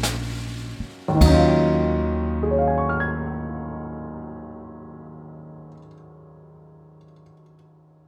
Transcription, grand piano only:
Already playing: F#3 A#3 C#4 D#4 F4 F#4
1.08 D#2
1.15 D#3
1.21 F#3
1.26 C#4 D#4
1.34 F4
2.43 G#4
2.51 C#5
2.58 F5
2.68 G#5
2.78 C#6
2.89 F6
3.00 G#6

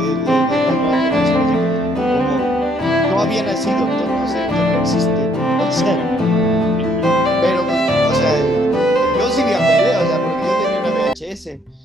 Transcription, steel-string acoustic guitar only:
0.07 F3 A3 D4 E4
0.25 A2 E3 G3 C4 E4
0.67 E3 G3 C4 E4
0.91 G3 C4 E4
1.10 D2 A2 F3 A3 C4 D4
1.53 F3 A3 C4 D4
1.95 G3 B3 D4 G4
2.38 G3 B3 D4 G4
2.80 C3 E3 G3 C4 E4
3.22 E3 G3 C4 E4
3.45 G3 C4 E4
3.64 G3 A3 D4 G4
4.06 G3 A3 D4 G4
4.29 A3 D4 G4
4.49 D2 A2 F3 A3 D4 E4
4.91 F3 A3 D4 E4
5.33 C3 E3 G3 C4 D4
5.75 E3 G3 C4 D4
5.98 G3 C4 D4
6.17 D2 A2 F3 A3 D4 E4
6.60 F3 A3 D4 E4
6.83 F3 A3 D4 E4
7.02 A2 E3 G3 C4 G4
7.45 E3 G3 C4 G4
7.68 G3 C4 G4
7.88 D2 A2 D3 A3 C4 F4
8.29 D3 A3 C4 F4
8.53 D3 A3 C4 F4
8.72 G3 B3 D4 G4
9.15 G3 B3 D4 G4
9.38 B3 D4 G4
9.57 C3 E3 G3 C4 G4
9.99 E3 G3 C4 G4
10.23 G3 C4 G4
10.42 G3 A3 D4 G4
10.83 G3 A3 D4 G4
11.06 A3 D4 G4

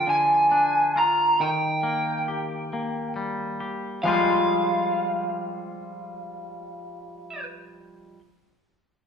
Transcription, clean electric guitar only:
Already playing: F3 F4
0.07 D3
0.51 D4
0.96 F4
1.40 D#3
1.83 A#3
2.28 G4
2.73 A#3
3.16 G3
3.60 G4
4.04 F3 G3 G#3 F4
4.08 C5

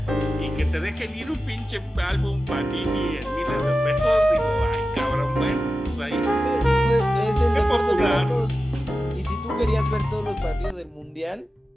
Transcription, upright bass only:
Already playing: G#1
0.59 D#2
1.34 G#1
1.95 A1
2.10 C2
2.47 A#1
2.85 G#1
3.60 C2
3.98 G1
4.35 G#1
5.10 C2
5.48 A#1
5.86 D#2
6.61 C2
7.36 D#2
7.98 A#1
8.12 C2
8.87 C#2
9.24 D#2
9.62 C#2
10.00 G#1
10.37 F1

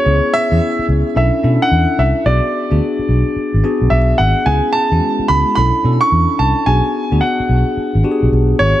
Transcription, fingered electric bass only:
0.06 C#2
0.52 E2
0.79 muted fingered electric bass stroke
0.89 C#2
1.16 B1
1.44 B2
1.72 E2
1.99 C2
2.26 B1
2.72 D2
2.99 muted fingered electric bass stroke
3.09 B1
3.36 muted fingered electric bass stroke
3.54 G#1
3.82 B1
3.91 B1
4.19 G#1
4.46 C#2
4.92 E2
5.19 muted fingered electric bass stroke
5.30 C#2
5.57 B1
5.85 B2
6.12 E2
6.40 C2
6.67 B1
7.12 D2
7.40 muted fingered electric bass stroke
7.49 B1
7.77 muted fingered electric bass stroke
7.95 G#1
8.23 B1
8.32 B1
8.60 G#1

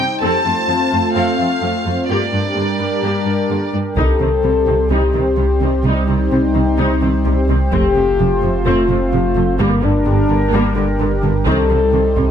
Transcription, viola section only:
0.21 C4 A4
0.45 A3 F4
0.68 F3 C4
0.93 A3 F4
1.15 C4 A4
1.39 A3 F4
1.62 F3 C4
1.85 A3 F4
2.09 A#3 G4
2.33 G3 D4
2.55 D3 A#3
2.79 G3 D4
3.04 A#3 G4
3.26 G3 D4
3.50 D3 A#3
3.74 G3 D4
3.96 G3 D#4
4.20 D#3 C4
4.44 C3 G3
4.67 D#3 C4
4.91 G3 D#4
5.15 D#3 C4
5.38 C3 G3
5.63 D#3 C4
5.86 G3 D#4
6.09 D#3 C4
6.32 C3 G3
6.54 D#3 C4
6.78 G3 D#4
7.02 D#3 C4
7.25 C3 G3
7.49 D#3 C4
7.72 A3 C4
7.96 F3 A3
8.20 C3 F3
8.43 F3 A3
8.66 A3 C4
8.89 F3 A3
9.13 C3 F3
9.36 F3 A3
9.59 G3 A#3
9.82 D3 G3
10.06 D3
10.30 D3 G3
10.52 G3 A#3
10.76 D3 G3
11.00 D3
11.22 D3 G3
11.46 D#3 C4
11.70 C3 G3
11.94 C3 D#3
12.16 C3 G3

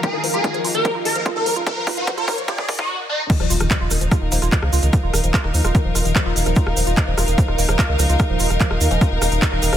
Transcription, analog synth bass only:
0.14 D#1
0.24 D#1
0.34 D#1
0.54 D#1
0.65 D#1
0.75 D#1
0.95 D#1
1.05 D#1
1.16 D#1
1.36 C#2
1.46 C#2
1.56 C#2
1.77 D#1
1.87 D#1
1.97 D#1
2.18 D#1
2.28 D#2
2.38 D#1
2.58 D#1
2.69 D#1
2.79 D#1
3.40 D#1
3.50 D#1
3.60 D#1
3.81 D#1
3.91 D#1
4.01 D#1
4.22 D#1
4.32 D#1
4.42 D#1
4.63 C#2
4.73 C#2
4.83 C#2
5.03 D#1
5.14 D#1
5.24 D#1
5.44 D#1
5.54 D#2
5.65 D#1
5.85 D#1
5.95 D#1
6.05 D#1
6.26 D#1
6.36 D#1
6.46 D#1
6.67 D#1
6.77 D#1
6.87 D#1
7.07 D#1
7.18 D#1
7.28 D#1
7.48 D#1
7.58 D#1
7.69 D#1
7.89 C#2
7.99 C#2
8.09 C#2
8.30 D#1
8.40 D#1
8.50 D#1
8.71 D#1
8.81 D#2
8.91 D#1
9.11 D#1
9.22 D#1
9.32 D#1
9.52 D#1
9.62 D#1
9.73 D#1

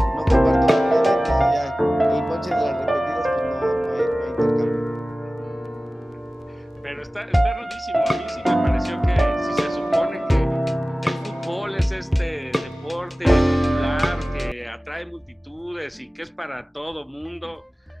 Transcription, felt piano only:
Already playing: A#3 C4 E4 G4 C5 A5 A#5 C6
0.29 A#3 C4 E4 G4 G5
0.34 C5
0.54 F5
0.68 A4 D5 E5
0.91 A#4 E5
1.06 D5 G5
1.30 E5 A#5
1.41 F5
1.79 F2 D3 A3
2.00 E5
2.51 F5
2.88 D5
3.25 C5
3.62 A4
3.99 A#4
4.38 A#2 D3 A4
7.34 F5
7.94 E5
8.45 G2 F3 B3 F5
9.19 D5
9.92 E5
10.30 C3 E3 A#3
13.25 C4 D4 F4 A4
13.29 D5

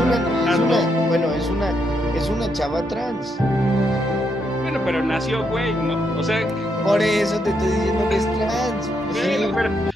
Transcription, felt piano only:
Already playing: C2 A3 C4 C5 F5
0.27 A3 C4 C5 E5
0.62 A3 C4 C5
0.97 A3 C4 C5
1.29 A#1 D5
1.67 A#3 F4 D5
2.02 A#3 F4 D5
2.36 A#3 F4 D5
2.72 A#3 F4 D5
3.06 A#3 F4 D5
3.39 C2 G5
3.76 G3 E4 D5
4.09 G3 E4 D5
4.41 G3 E4 C5 D5
4.77 G3 E4 D5
5.09 G3 E4 D5
5.41 A1 E5
5.77 A3 E4 C5
6.10 A3 C4 E4
6.42 A3 E4 C5 E5
6.77 A3 E4 C5
7.12 A3 E4 C5
7.45 D2 A5
7.80 A3 F4 F5
8.14 A3 F4 F5
8.49 A3 F4 D5 E5
8.83 A3 F4 E5
9.18 A3 F4 E5
9.52 E2 G5
9.86 C4 G4 E5

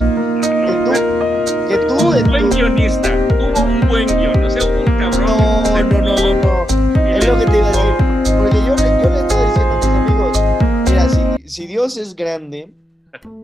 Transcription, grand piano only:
Already playing: A#3 D#4 F4 A#4 D#5
0.17 A#3
0.43 D#4
0.69 F4
0.95 A#4
1.21 D#5
1.47 D#4
1.73 A#4
1.99 A#3
2.25 A#3
2.51 C4
2.78 D#4
3.04 G4
3.30 A#4
3.56 A#3
3.82 C4
4.08 D#4
4.34 G4
4.60 A#4
4.87 A#3
5.13 C4
5.39 A#3
5.65 C4
5.91 D#4
6.17 G4
6.43 C5
6.69 C4
6.95 D#4
7.21 F4
7.48 G#4
7.74 C5
8.00 C4
8.25 D#4
8.52 C4
8.78 D#4
9.04 F4
9.30 G#4
9.56 C5
9.82 C4
10.08 G#4
10.34 D#5
10.61 A#3
10.87 C4
11.13 D#4

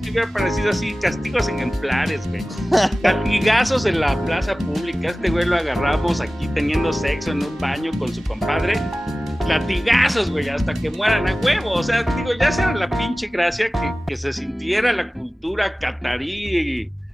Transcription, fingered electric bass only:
Already playing: A#1
0.39 G#1
0.72 A#1
0.91 muted fingered electric bass stroke
1.07 D2
1.39 A#1
1.91 F2
2.06 muted fingered electric bass stroke
2.25 F2
2.58 A#1
3.07 G#1
3.41 A#1
3.74 D2
4.08 A#1
4.59 F2
4.75 muted fingered electric bass stroke
4.94 F2
5.27 A#1
5.75 G#1
6.08 A#1
6.42 D2
6.75 A#1
7.26 F2
7.42 muted fingered electric bass stroke
7.60 F2
7.93 A#1
8.41 G#1
8.74 A#1
8.92 muted fingered electric bass stroke
9.07 D2
9.42 A#1
9.92 F2
10.08 muted fingered electric bass stroke
10.26 F2
10.60 A#1
11.09 G#1
11.41 A#1
11.59 muted fingered electric bass stroke
11.75 D2
12.08 A#1
12.41 A#1
12.60 A#1
12.94 A#1
13.75 A#1

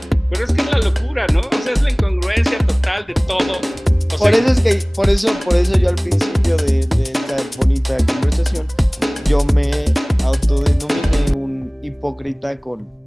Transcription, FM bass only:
0.12 C2
0.49 D#2
0.82 C2
1.29 G1
1.76 G1
1.99 C2
2.37 D#2
2.69 C2
3.16 C2
3.87 E2
4.24 G2
4.57 E2
5.04 E1
5.51 B1
5.74 E2
6.12 G2
6.45 E2
6.68 D2
6.91 A2
7.62 B1
7.99 D2
8.32 B1
8.79 F#1
9.26 F#1
9.49 B1
9.87 D2
10.19 B1
10.43 A1
10.66 E2
11.04 F#1
11.13 F#1
11.27 F#1

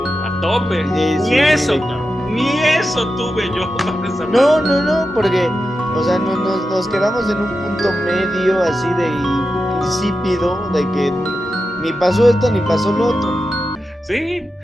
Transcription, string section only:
Already playing: C#4
0.05 F#3 A#4
1.79 D#3 C#4 B4
3.52 A#2 F#3 A#4
5.21 B2 G#3 D#4 B4
6.92 F3 C#5
8.67 F#3 C#4 B4
10.40 A#2 D#4 A#4
12.11 G#3 C5

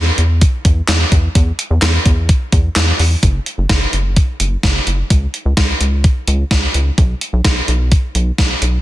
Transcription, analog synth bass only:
Already playing: E2
0.18 E2
0.65 E2
0.88 E2
1.12 E2
1.35 E2
1.70 E2
1.82 E2
2.06 E2
2.53 E2
2.76 E2
2.99 E2
3.23 F#1
3.58 F#1
3.69 F#1
3.93 F#1
4.40 F#1
4.63 F#1
4.87 F#1
5.10 C#2
5.45 C#2
5.57 C#2
5.81 C#2
6.28 C#2
6.51 C#2
6.74 C#2
6.98 B1
7.33 B1
7.45 B1
7.68 B1
8.15 B1
8.38 B1
8.62 B1

